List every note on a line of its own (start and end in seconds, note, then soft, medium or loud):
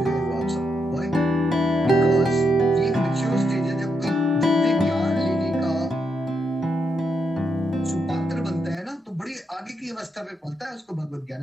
0.05 2.94 E2 medium
0.05 1.51 G4 medium
0.41 2.95 G3 soft
1.13 2.94 E3 medium
1.13 2.22 D4 medium
1.51 1.86 E4 medium
1.85 2.89 B2 medium
1.89 2.23 G4 loud
2.25 2.96 G4 medium
2.59 2.95 B3 soft
2.94 4.04 C3 medium
2.94 4.02 E3 soft
2.94 3.31 G3 soft
2.94 4.05 C4 soft
2.94 4.42 E4 medium
3.32 8.75 G3 soft
4.04 5.85 E3 medium
4.04 5.16 D4 medium
4.43 4.79 E4 loud
4.78 5.85 G2 medium
4.78 5.89 E4 loud
5.16 5.52 C4 soft
5.53 5.86 C4 soft
5.90 6.63 C3 medium
5.90 6.98 E4 soft
6.27 7.71 C4 soft
6.62 8.08 E3 medium
6.98 8.75 E4 soft
7.36 8.75 G2 medium
7.73 8.75 C4 soft
8.09 8.75 E3 soft